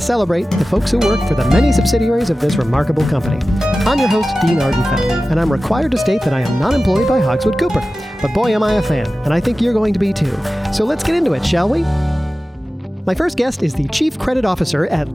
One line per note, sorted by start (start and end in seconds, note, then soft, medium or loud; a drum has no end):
0.03 high conga soft
0.27 high conga soft
0.52 high conga medium
0.76 1.47 G1 loud
0.76 high conga soft
1.01 1.48 D5 loud
1.01 high conga soft
1.26 high conga soft
1.50 1.94 C2 medium
1.50 2.21 F5 medium
1.50 high conga loud
1.75 high conga medium
2.00 high conga soft
2.25 high conga soft
2.49 high conga medium
2.74 3.44 D#2 loud
2.74 high conga soft
3.00 high conga soft
3.00 low conga medium
3.24 high conga soft
3.24 low conga medium
3.48 3.92 G#1 medium
3.48 high conga medium
3.61 3.73 D#5 loud
3.73 3.86 G5 loud
3.73 high conga medium
3.86 3.98 A#5 loud
3.98 4.10 G#5 medium
3.98 high conga soft
4.10 4.22 A#5 loud
4.23 4.35 G5 medium
4.23 high conga soft
4.36 4.47 F#5 medium
4.47 4.60 F5 medium
4.47 high conga loud
4.60 4.72 D5 medium
4.72 5.42 G1 loud
4.72 4.84 A#4 medium
4.72 high conga soft
4.85 4.97 C5 medium
4.97 5.09 B4 medium
4.97 high conga soft
5.09 5.17 F4 medium
5.22 high conga soft
5.46 5.90 C2 medium
5.46 high conga medium
5.71 high conga medium
5.96 6.20 D#5 medium
5.96 high conga soft
6.21 6.45 G4 medium
6.21 high conga soft
6.45 6.70 A#4 medium
6.45 high conga loud
6.70 7.41 D#2 loud
6.70 6.95 D5 loud
6.70 high conga soft
6.95 7.66 C5 medium
6.95 high conga soft
6.95 low conga medium
7.20 high conga soft
7.44 7.88 G#1 medium
7.44 high conga medium
7.69 7.94 G#4 medium
7.69 high conga medium
7.94 8.18 G4 medium
7.94 high conga soft
8.19 8.43 G#4 medium
8.19 high conga soft
8.44 8.68 A#4 medium
8.44 high conga loud
8.68 9.39 G1 loud
8.68 9.39 B4 loud
8.68 high conga soft
8.93 high conga soft
9.18 high conga soft
9.42 9.86 C2 medium
9.42 high conga medium
9.68 high conga medium
9.92 high conga soft
10.17 high conga soft
10.42 high conga medium
10.66 11.37 D#2 loud
10.66 10.91 B4 loud
10.66 high conga soft
10.91 11.15 C5 loud
10.91 high conga soft
10.91 low conga medium
11.16 11.40 D#4 medium
11.16 high conga soft
11.41 11.85 G#1 loud
11.41 11.65 G4 medium
11.41 high conga medium
11.65 11.90 A#4 loud
11.65 high conga medium
11.90 12.06 C5 loud
11.90 high conga soft
12.07 12.23 A#4 medium
12.16 high conga soft
12.23 12.39 C5 medium
12.40 12.64 D5 loud
12.40 high conga loud
12.64 13.35 G1 loud
12.64 13.11 B4 medium
12.64 high conga soft
12.90 high conga soft
13.15 high conga soft
13.38 13.82 G1 loud
13.38 high conga loud
13.64 high conga medium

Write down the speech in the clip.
celebrate the folks who work for the many subsidiaries of this remarkable company. I'm your host, Dean Ardenfell, and I'm required to state that I am not employed by Hogswood Cooper. But boy, am I a fan, and I think you're going to be too. So let's get into it, shall we? My first guest is the Chief Credit Officer at